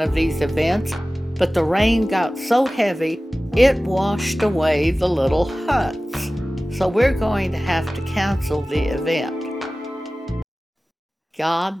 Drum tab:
HH |x-xxxxxxxxxxxxxx|xxxxxxxxxxxxxxxx|x-xxxxxxxxxxxxxx|
CP |---xx-------x---|---xx----x--x---|---xx-------x---|
BD |o-------o-------|o-----o-o-------|o-----o-o-------|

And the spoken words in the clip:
of these events, but the rain got so heavy it washed away the little huts. So we're going to have to cancel the event. God